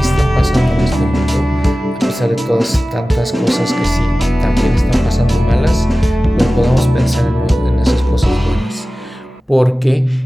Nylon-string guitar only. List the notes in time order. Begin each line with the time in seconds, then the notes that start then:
0.18 A4
0.54 B3
0.91 E4
1.28 E4
1.65 E4
2.02 E5
2.39 E4
2.75 E4
3.11 A4
3.47 B3
3.83 E4
4.19 E4
4.56 E4
4.93 E5
5.29 E4
5.67 E4
6.03 A4
6.40 B3
6.77 E4
7.14 E4
7.51 B4
7.87 B4
8.22 E4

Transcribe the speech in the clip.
están pasando en este mundo, a pesar de todas tantas cosas que sí también están pasando malas, pero podamos pensar en, esas cosas buenas. Porque